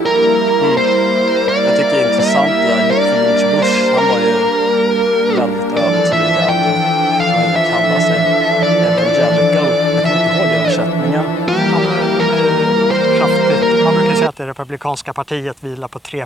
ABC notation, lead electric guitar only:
X:1
M:4/4
L:1/8
Q:1/4=84
K:Dm
V:1 name="Lead electric guitar"
B2 c2 d2 e2 | d2 c B4 z | d e g2 f e3 | d d3 e2 z2 |
G2 B2 c2 B2 |]